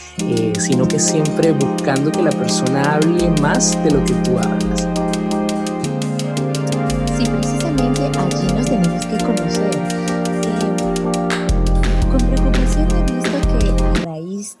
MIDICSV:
0, 0, Header, 1, 5, 480
1, 0, Start_track
1, 0, Tempo, 352941
1, 262, Time_signature, 4, 2, 24, 8
1, 19101, End_track
2, 0, Start_track
2, 0, Title_t, "Analog synth pad"
2, 0, Program_c, 0, 89
2, 265, Note_on_c, 0, 72, 74
2, 265, Note_on_c, 0, 79, 88
2, 266, Note_on_c, 0, 53, 83
2, 266, Note_on_c, 0, 56, 72
2, 266, Note_on_c, 0, 75, 72
2, 7889, Note_off_c, 0, 79, 0
2, 7890, Note_off_c, 0, 53, 0
2, 7890, Note_off_c, 0, 75, 0
2, 7947, Note_on_c, 0, 58, 81
2, 7949, Note_on_c, 0, 77, 91
2, 7950, Note_on_c, 0, 74, 75
2, 11730, Note_off_c, 0, 56, 0
2, 11730, Note_off_c, 0, 72, 0
2, 11747, Note_off_c, 0, 58, 0
2, 11780, Note_on_c, 0, 67, 84
2, 11780, Note_on_c, 0, 70, 75
2, 15571, Note_off_c, 0, 77, 0
2, 15572, Note_off_c, 0, 74, 0
2, 15583, Note_off_c, 0, 67, 0
2, 15583, Note_off_c, 0, 70, 0
2, 15622, Note_on_c, 0, 56, 82
2, 15622, Note_on_c, 0, 75, 74
2, 15623, Note_on_c, 0, 72, 73
2, 15623, Note_on_c, 0, 79, 89
2, 19101, Note_off_c, 0, 56, 0
2, 19101, Note_off_c, 0, 72, 0
2, 19101, Note_off_c, 0, 75, 0
2, 19101, Note_off_c, 0, 79, 0
2, 19101, End_track
3, 0, Start_track
3, 0, Title_t, "Tine electric piano"
3, 0, Program_c, 1, 4
3, 240, Note_on_c, 1, 53, 70
3, 255, Note_on_c, 1, 56, 63
3, 270, Note_on_c, 1, 63, 64
3, 286, Note_on_c, 1, 67, 77
3, 533, Control_c, 1, 64, 127
3, 943, Note_off_c, 1, 53, 0
3, 950, Note_off_c, 1, 56, 0
3, 958, Note_off_c, 1, 63, 0
3, 966, Note_off_c, 1, 67, 0
3, 973, Note_on_c, 1, 53, 73
3, 982, Note_on_c, 1, 56, 67
3, 989, Note_on_c, 1, 63, 69
3, 996, Note_on_c, 1, 65, 84
3, 1424, Note_off_c, 1, 53, 0
3, 1434, Note_off_c, 1, 56, 0
3, 1437, Note_off_c, 1, 63, 0
3, 1440, Note_on_c, 1, 53, 67
3, 1441, Note_off_c, 1, 65, 0
3, 1456, Note_on_c, 1, 56, 62
3, 1471, Note_on_c, 1, 63, 64
3, 1484, Note_on_c, 1, 67, 78
3, 2143, Note_off_c, 1, 53, 0
3, 2151, Note_off_c, 1, 56, 0
3, 2158, Note_off_c, 1, 63, 0
3, 2160, Note_on_c, 1, 53, 75
3, 2165, Note_off_c, 1, 67, 0
3, 2174, Note_on_c, 1, 56, 70
3, 2190, Note_on_c, 1, 63, 68
3, 2205, Note_on_c, 1, 67, 82
3, 2863, Note_off_c, 1, 53, 0
3, 2870, Note_off_c, 1, 56, 0
3, 2878, Note_off_c, 1, 63, 0
3, 2885, Note_off_c, 1, 67, 0
3, 2892, Note_on_c, 1, 53, 75
3, 2900, Note_on_c, 1, 56, 71
3, 2906, Note_on_c, 1, 63, 70
3, 2916, Note_on_c, 1, 67, 84
3, 3349, Note_off_c, 1, 53, 0
3, 3353, Note_off_c, 1, 56, 0
3, 3356, Note_off_c, 1, 63, 0
3, 3361, Note_off_c, 1, 67, 0
3, 3364, Note_on_c, 1, 53, 70
3, 3379, Note_on_c, 1, 56, 67
3, 3393, Note_on_c, 1, 63, 65
3, 3408, Note_on_c, 1, 67, 79
3, 4065, Note_off_c, 1, 53, 0
3, 4073, Note_off_c, 1, 56, 0
3, 4079, Note_off_c, 1, 63, 0
3, 4083, Note_on_c, 1, 53, 72
3, 4087, Note_off_c, 1, 67, 0
3, 4098, Note_on_c, 1, 56, 66
3, 4111, Note_on_c, 1, 63, 65
3, 4126, Note_on_c, 1, 67, 78
3, 4784, Note_off_c, 1, 53, 0
3, 4792, Note_off_c, 1, 56, 0
3, 4798, Note_off_c, 1, 63, 0
3, 4806, Note_off_c, 1, 67, 0
3, 4811, Note_on_c, 1, 53, 74
3, 4819, Note_on_c, 1, 56, 67
3, 4828, Note_on_c, 1, 63, 67
3, 4832, Note_on_c, 1, 65, 82
3, 5268, Note_off_c, 1, 53, 0
3, 5272, Note_off_c, 1, 56, 0
3, 5277, Note_off_c, 1, 63, 0
3, 5279, Note_off_c, 1, 65, 0
3, 5284, Note_on_c, 1, 53, 70
3, 5298, Note_on_c, 1, 56, 65
3, 5314, Note_on_c, 1, 63, 65
3, 5329, Note_on_c, 1, 67, 77
3, 5985, Note_off_c, 1, 53, 0
3, 5992, Note_off_c, 1, 56, 0
3, 6000, Note_off_c, 1, 63, 0
3, 6004, Note_on_c, 1, 53, 73
3, 6007, Note_off_c, 1, 67, 0
3, 6019, Note_on_c, 1, 56, 67
3, 6035, Note_on_c, 1, 63, 68
3, 6050, Note_on_c, 1, 67, 80
3, 6705, Note_off_c, 1, 53, 0
3, 6712, Note_off_c, 1, 56, 0
3, 6720, Note_off_c, 1, 63, 0
3, 6728, Note_off_c, 1, 67, 0
3, 6736, Note_on_c, 1, 53, 78
3, 6742, Note_on_c, 1, 56, 71
3, 6749, Note_on_c, 1, 63, 72
3, 6757, Note_on_c, 1, 67, 86
3, 7186, Note_off_c, 1, 53, 0
3, 7194, Note_off_c, 1, 56, 0
3, 7197, Note_off_c, 1, 63, 0
3, 7201, Note_off_c, 1, 67, 0
3, 7202, Note_on_c, 1, 53, 71
3, 7216, Note_on_c, 1, 56, 64
3, 7231, Note_on_c, 1, 63, 67
3, 7246, Note_on_c, 1, 67, 81
3, 7904, Note_off_c, 1, 53, 0
3, 7911, Note_off_c, 1, 56, 0
3, 7918, Note_off_c, 1, 63, 0
3, 7921, Note_on_c, 1, 50, 71
3, 7926, Note_off_c, 1, 67, 0
3, 7935, Note_on_c, 1, 58, 67
3, 7950, Note_on_c, 1, 60, 63
3, 7958, Control_c, 1, 64, 0
3, 7965, Note_on_c, 1, 68, 79
3, 8195, Control_c, 1, 64, 127
3, 8623, Note_off_c, 1, 50, 0
3, 8630, Note_off_c, 1, 58, 0
3, 8638, Note_off_c, 1, 60, 0
3, 8646, Note_off_c, 1, 68, 0
3, 8653, Note_on_c, 1, 50, 75
3, 8660, Note_on_c, 1, 58, 67
3, 8668, Note_on_c, 1, 60, 68
3, 8675, Note_on_c, 1, 67, 83
3, 9104, Note_off_c, 1, 50, 0
3, 9113, Note_off_c, 1, 58, 0
3, 9117, Note_off_c, 1, 60, 0
3, 9120, Note_off_c, 1, 67, 0
3, 9120, Note_on_c, 1, 50, 68
3, 9132, Note_on_c, 1, 58, 63
3, 9149, Note_on_c, 1, 60, 63
3, 9163, Note_on_c, 1, 68, 78
3, 9823, Note_off_c, 1, 50, 0
3, 9829, Note_off_c, 1, 58, 0
3, 9838, Note_off_c, 1, 60, 0
3, 9840, Note_on_c, 1, 50, 73
3, 9844, Note_off_c, 1, 68, 0
3, 9855, Note_on_c, 1, 58, 66
3, 9869, Note_on_c, 1, 60, 68
3, 9883, Note_on_c, 1, 68, 81
3, 10543, Note_off_c, 1, 50, 0
3, 10550, Note_off_c, 1, 58, 0
3, 10557, Note_off_c, 1, 60, 0
3, 10564, Note_off_c, 1, 68, 0
3, 10570, Note_on_c, 1, 50, 79
3, 10578, Note_on_c, 1, 58, 71
3, 10585, Note_on_c, 1, 60, 70
3, 10592, Note_on_c, 1, 68, 87
3, 11022, Note_off_c, 1, 50, 0
3, 11032, Note_off_c, 1, 58, 0
3, 11035, Note_off_c, 1, 60, 0
3, 11039, Note_off_c, 1, 68, 0
3, 11039, Note_on_c, 1, 50, 72
3, 11054, Note_on_c, 1, 58, 64
3, 11067, Note_on_c, 1, 60, 69
3, 11082, Note_on_c, 1, 68, 78
3, 11742, Note_off_c, 1, 50, 0
3, 11750, Note_off_c, 1, 58, 0
3, 11757, Note_off_c, 1, 60, 0
3, 11762, Note_on_c, 1, 53, 72
3, 11764, Note_off_c, 1, 68, 0
3, 11775, Note_on_c, 1, 58, 66
3, 11790, Note_on_c, 1, 62, 66
3, 11800, Control_c, 1, 64, 0
3, 11805, Note_on_c, 1, 67, 77
3, 12063, Control_c, 1, 64, 127
3, 12464, Note_off_c, 1, 53, 0
3, 12471, Note_off_c, 1, 58, 0
3, 12478, Note_off_c, 1, 62, 0
3, 12485, Note_off_c, 1, 67, 0
3, 12491, Note_on_c, 1, 53, 76
3, 12499, Note_on_c, 1, 58, 70
3, 12506, Note_on_c, 1, 62, 71
3, 12512, Note_on_c, 1, 65, 82
3, 12944, Note_off_c, 1, 53, 0
3, 12953, Note_off_c, 1, 58, 0
3, 12956, Note_off_c, 1, 62, 0
3, 12959, Note_off_c, 1, 65, 0
3, 12960, Note_on_c, 1, 53, 71
3, 12976, Note_on_c, 1, 58, 66
3, 12991, Note_on_c, 1, 62, 65
3, 13004, Note_on_c, 1, 67, 79
3, 13663, Note_off_c, 1, 53, 0
3, 13671, Note_off_c, 1, 58, 0
3, 13678, Note_off_c, 1, 62, 0
3, 13681, Note_on_c, 1, 53, 74
3, 13685, Note_off_c, 1, 67, 0
3, 13696, Note_on_c, 1, 58, 70
3, 13712, Note_on_c, 1, 62, 69
3, 13726, Note_on_c, 1, 67, 84
3, 14383, Note_off_c, 1, 53, 0
3, 14391, Note_off_c, 1, 58, 0
3, 14399, Note_off_c, 1, 62, 0
3, 14406, Note_off_c, 1, 67, 0
3, 14413, Note_on_c, 1, 53, 80
3, 14420, Note_on_c, 1, 58, 72
3, 14427, Note_on_c, 1, 62, 71
3, 14434, Note_on_c, 1, 67, 87
3, 14869, Note_off_c, 1, 53, 0
3, 14873, Note_off_c, 1, 58, 0
3, 14877, Note_off_c, 1, 62, 0
3, 14880, Note_off_c, 1, 67, 0
3, 15002, Note_on_c, 1, 53, 75
3, 15017, Note_on_c, 1, 58, 71
3, 15030, Note_on_c, 1, 62, 70
3, 15046, Note_on_c, 1, 67, 85
3, 15584, Note_off_c, 1, 53, 0
3, 15591, Note_off_c, 1, 58, 0
3, 15597, Note_off_c, 1, 62, 0
3, 15601, Note_on_c, 1, 53, 72
3, 15605, Note_off_c, 1, 67, 0
3, 15614, Note_on_c, 1, 56, 66
3, 15629, Note_on_c, 1, 63, 64
3, 15640, Control_c, 1, 64, 0
3, 15645, Note_on_c, 1, 67, 80
3, 15889, Control_c, 1, 64, 127
3, 16303, Note_off_c, 1, 53, 0
3, 16310, Note_off_c, 1, 56, 0
3, 16317, Note_off_c, 1, 63, 0
3, 16326, Note_off_c, 1, 67, 0
3, 16327, Note_on_c, 1, 53, 76
3, 16336, Note_on_c, 1, 56, 69
3, 16343, Note_on_c, 1, 63, 71
3, 16349, Note_on_c, 1, 65, 83
3, 16782, Note_off_c, 1, 53, 0
3, 16791, Note_off_c, 1, 56, 0
3, 16794, Note_off_c, 1, 63, 0
3, 16797, Note_off_c, 1, 65, 0
3, 16799, Note_on_c, 1, 53, 68
3, 16813, Note_on_c, 1, 56, 62
3, 16829, Note_on_c, 1, 63, 64
3, 16844, Note_on_c, 1, 67, 75
3, 17502, Note_off_c, 1, 53, 0
3, 17510, Note_off_c, 1, 56, 0
3, 17517, Note_off_c, 1, 63, 0
3, 17517, Note_on_c, 1, 53, 74
3, 17525, Note_off_c, 1, 67, 0
3, 17531, Note_on_c, 1, 56, 68
3, 17547, Note_on_c, 1, 63, 67
3, 17560, Note_on_c, 1, 67, 84
3, 18221, Note_off_c, 1, 53, 0
3, 18228, Note_off_c, 1, 56, 0
3, 18236, Note_off_c, 1, 63, 0
3, 18243, Note_off_c, 1, 67, 0
3, 18246, Note_on_c, 1, 53, 80
3, 18252, Note_on_c, 1, 56, 74
3, 18260, Note_on_c, 1, 63, 73
3, 18268, Note_on_c, 1, 67, 86
3, 18700, Note_off_c, 1, 53, 0
3, 18709, Note_off_c, 1, 56, 0
3, 18713, Note_off_c, 1, 63, 0
3, 18717, Note_off_c, 1, 67, 0
3, 18717, Note_on_c, 1, 53, 74
3, 18732, Note_on_c, 1, 56, 67
3, 18746, Note_on_c, 1, 63, 66
3, 18762, Note_on_c, 1, 67, 81
3, 19101, Note_off_c, 1, 53, 0
3, 19101, Note_off_c, 1, 56, 0
3, 19101, Note_off_c, 1, 63, 0
3, 19101, Note_off_c, 1, 67, 0
3, 19101, End_track
4, 0, Start_track
4, 0, Title_t, "808-style bass"
4, 0, Program_c, 2, 38
4, 15623, Note_on_c, 2, 29, 99
4, 16324, Note_off_c, 2, 29, 0
4, 16342, Note_on_c, 2, 29, 104
4, 17764, Note_off_c, 2, 29, 0
4, 18262, Note_on_c, 2, 29, 101
4, 18479, Note_off_c, 2, 29, 0
4, 18504, Note_on_c, 2, 29, 82
4, 18964, Note_off_c, 2, 29, 0
4, 19101, End_track
5, 0, Start_track
5, 0, Title_t, "Drums"
5, 263, Note_on_c, 9, 42, 93
5, 399, Note_off_c, 9, 42, 0
5, 503, Note_on_c, 9, 42, 62
5, 639, Note_off_c, 9, 42, 0
5, 744, Note_on_c, 9, 42, 89
5, 880, Note_off_c, 9, 42, 0
5, 983, Note_on_c, 9, 42, 66
5, 1119, Note_off_c, 9, 42, 0
5, 1225, Note_on_c, 9, 42, 88
5, 1361, Note_off_c, 9, 42, 0
5, 1465, Note_on_c, 9, 42, 65
5, 1601, Note_off_c, 9, 42, 0
5, 1705, Note_on_c, 9, 42, 91
5, 1841, Note_off_c, 9, 42, 0
5, 1946, Note_on_c, 9, 42, 66
5, 2082, Note_off_c, 9, 42, 0
5, 2185, Note_on_c, 9, 42, 86
5, 2321, Note_off_c, 9, 42, 0
5, 2426, Note_on_c, 9, 42, 62
5, 2562, Note_off_c, 9, 42, 0
5, 2666, Note_on_c, 9, 42, 86
5, 2802, Note_off_c, 9, 42, 0
5, 2906, Note_on_c, 9, 42, 63
5, 3042, Note_off_c, 9, 42, 0
5, 3145, Note_on_c, 9, 42, 88
5, 3281, Note_off_c, 9, 42, 0
5, 3384, Note_on_c, 9, 42, 64
5, 3520, Note_off_c, 9, 42, 0
5, 3625, Note_on_c, 9, 42, 86
5, 3761, Note_off_c, 9, 42, 0
5, 3865, Note_on_c, 9, 42, 62
5, 4001, Note_off_c, 9, 42, 0
5, 4106, Note_on_c, 9, 42, 85
5, 4242, Note_off_c, 9, 42, 0
5, 4344, Note_on_c, 9, 42, 60
5, 4480, Note_off_c, 9, 42, 0
5, 4583, Note_on_c, 9, 42, 82
5, 4719, Note_off_c, 9, 42, 0
5, 4823, Note_on_c, 9, 42, 60
5, 4959, Note_off_c, 9, 42, 0
5, 5064, Note_on_c, 9, 42, 83
5, 5200, Note_off_c, 9, 42, 0
5, 5303, Note_on_c, 9, 42, 60
5, 5439, Note_off_c, 9, 42, 0
5, 5543, Note_on_c, 9, 42, 84
5, 5679, Note_off_c, 9, 42, 0
5, 5782, Note_on_c, 9, 42, 63
5, 5918, Note_off_c, 9, 42, 0
5, 6022, Note_on_c, 9, 42, 85
5, 6158, Note_off_c, 9, 42, 0
5, 6264, Note_on_c, 9, 42, 55
5, 6400, Note_off_c, 9, 42, 0
5, 6502, Note_on_c, 9, 42, 81
5, 6638, Note_off_c, 9, 42, 0
5, 6743, Note_on_c, 9, 42, 59
5, 6879, Note_off_c, 9, 42, 0
5, 6983, Note_on_c, 9, 42, 81
5, 7119, Note_off_c, 9, 42, 0
5, 7225, Note_on_c, 9, 42, 60
5, 7361, Note_off_c, 9, 42, 0
5, 7465, Note_on_c, 9, 42, 82
5, 7601, Note_off_c, 9, 42, 0
5, 7705, Note_on_c, 9, 42, 58
5, 7841, Note_off_c, 9, 42, 0
5, 7944, Note_on_c, 9, 42, 85
5, 8080, Note_off_c, 9, 42, 0
5, 8184, Note_on_c, 9, 42, 58
5, 8320, Note_off_c, 9, 42, 0
5, 8423, Note_on_c, 9, 42, 80
5, 8559, Note_off_c, 9, 42, 0
5, 8662, Note_on_c, 9, 42, 59
5, 8798, Note_off_c, 9, 42, 0
5, 8903, Note_on_c, 9, 42, 82
5, 9039, Note_off_c, 9, 42, 0
5, 9143, Note_on_c, 9, 42, 61
5, 9279, Note_off_c, 9, 42, 0
5, 9381, Note_on_c, 9, 42, 83
5, 9517, Note_off_c, 9, 42, 0
5, 9621, Note_on_c, 9, 42, 59
5, 9757, Note_off_c, 9, 42, 0
5, 9862, Note_on_c, 9, 42, 86
5, 9998, Note_off_c, 9, 42, 0
5, 10102, Note_on_c, 9, 42, 57
5, 10238, Note_off_c, 9, 42, 0
5, 10341, Note_on_c, 9, 42, 84
5, 10477, Note_off_c, 9, 42, 0
5, 10584, Note_on_c, 9, 42, 62
5, 10720, Note_off_c, 9, 42, 0
5, 10824, Note_on_c, 9, 42, 87
5, 10960, Note_off_c, 9, 42, 0
5, 11065, Note_on_c, 9, 42, 60
5, 11201, Note_off_c, 9, 42, 0
5, 11304, Note_on_c, 9, 42, 89
5, 11440, Note_off_c, 9, 42, 0
5, 11545, Note_on_c, 9, 42, 64
5, 11681, Note_off_c, 9, 42, 0
5, 11785, Note_on_c, 9, 42, 94
5, 11921, Note_off_c, 9, 42, 0
5, 12025, Note_on_c, 9, 42, 61
5, 12161, Note_off_c, 9, 42, 0
5, 12266, Note_on_c, 9, 42, 87
5, 12402, Note_off_c, 9, 42, 0
5, 12505, Note_on_c, 9, 42, 65
5, 12641, Note_off_c, 9, 42, 0
5, 12746, Note_on_c, 9, 42, 91
5, 12882, Note_off_c, 9, 42, 0
5, 12984, Note_on_c, 9, 42, 65
5, 13120, Note_off_c, 9, 42, 0
5, 13225, Note_on_c, 9, 42, 90
5, 13361, Note_off_c, 9, 42, 0
5, 13464, Note_on_c, 9, 42, 66
5, 13600, Note_off_c, 9, 42, 0
5, 13705, Note_on_c, 9, 42, 94
5, 13841, Note_off_c, 9, 42, 0
5, 13945, Note_on_c, 9, 42, 62
5, 14081, Note_off_c, 9, 42, 0
5, 14184, Note_on_c, 9, 42, 92
5, 14320, Note_off_c, 9, 42, 0
5, 14425, Note_on_c, 9, 42, 65
5, 14561, Note_off_c, 9, 42, 0
5, 14666, Note_on_c, 9, 42, 91
5, 14802, Note_off_c, 9, 42, 0
5, 14906, Note_on_c, 9, 42, 68
5, 15042, Note_off_c, 9, 42, 0
5, 15146, Note_on_c, 9, 42, 92
5, 15282, Note_off_c, 9, 42, 0
5, 15387, Note_on_c, 9, 39, 89
5, 15387, Note_on_c, 9, 42, 66
5, 15523, Note_off_c, 9, 39, 0
5, 15523, Note_off_c, 9, 42, 0
5, 15625, Note_on_c, 9, 42, 91
5, 15761, Note_off_c, 9, 42, 0
5, 15865, Note_on_c, 9, 42, 63
5, 16001, Note_off_c, 9, 42, 0
5, 16105, Note_on_c, 9, 38, 111
5, 16105, Note_on_c, 9, 42, 92
5, 16241, Note_off_c, 9, 38, 0
5, 16241, Note_off_c, 9, 42, 0
5, 16344, Note_on_c, 9, 42, 66
5, 16480, Note_off_c, 9, 42, 0
5, 16583, Note_on_c, 9, 42, 89
5, 16719, Note_off_c, 9, 42, 0
5, 16824, Note_on_c, 9, 42, 65
5, 16960, Note_off_c, 9, 42, 0
5, 17063, Note_on_c, 9, 38, 112
5, 17063, Note_on_c, 9, 42, 91
5, 17199, Note_off_c, 9, 38, 0
5, 17199, Note_off_c, 9, 42, 0
5, 17304, Note_on_c, 9, 42, 65
5, 17440, Note_off_c, 9, 42, 0
5, 17543, Note_on_c, 9, 42, 91
5, 17679, Note_off_c, 9, 42, 0
5, 17785, Note_on_c, 9, 42, 63
5, 17921, Note_off_c, 9, 42, 0
5, 18024, Note_on_c, 9, 38, 115
5, 18024, Note_on_c, 9, 42, 88
5, 18160, Note_off_c, 9, 38, 0
5, 18160, Note_off_c, 9, 42, 0
5, 18266, Note_on_c, 9, 42, 63
5, 18402, Note_off_c, 9, 42, 0
5, 18504, Note_on_c, 9, 42, 86
5, 18640, Note_off_c, 9, 42, 0
5, 18744, Note_on_c, 9, 42, 65
5, 18880, Note_off_c, 9, 42, 0
5, 18983, Note_on_c, 9, 38, 117
5, 18983, Note_on_c, 9, 42, 90
5, 19101, Note_off_c, 9, 38, 0
5, 19101, Note_off_c, 9, 42, 0
5, 19101, End_track
0, 0, End_of_file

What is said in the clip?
eh, sino que siempre buscando que la persona hable más de lo que tú hablas. Sí, precisamente allí nos tenemos que conocer. Eh, con preocupación he visto que a raíz